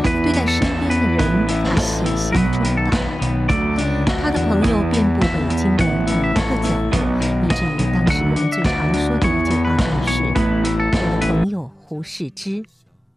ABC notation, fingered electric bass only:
X:1
M:4/4
L:1/16
Q:1/4=105
K:Alyd
V:1 name="Fingered electric bass" clef=bass
z4 E,,4 A,,,4 A,,,4 | B,,,4 B,,, z B,,,2 =D,,2 C,,2 D,,2 E,,2 | E,,4 E,,4 A,,,4 A,,,4 | B,,,4 z2 B,,,2 =D,,2 z2 D,,4 |
E,,4 B,,,4 A,,,4 A,,,4 |]